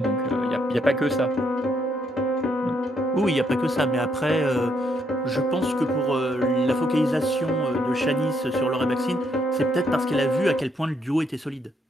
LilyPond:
\new Staff \with { instrumentName = "Felt piano" } { \time 4/4 \key c \major \tempo 4 = 113 c'8 b4 c'8 c'8 b8 c'4 | c'8 b4 c'8 c'8 b8 c'4 | c'8 b4 c'8 c'8 b8 c'4 | c'8 b4 c'8 c'8 b8 c'4 |
c'8 b4 c'8 c'8 b8 c'4 | }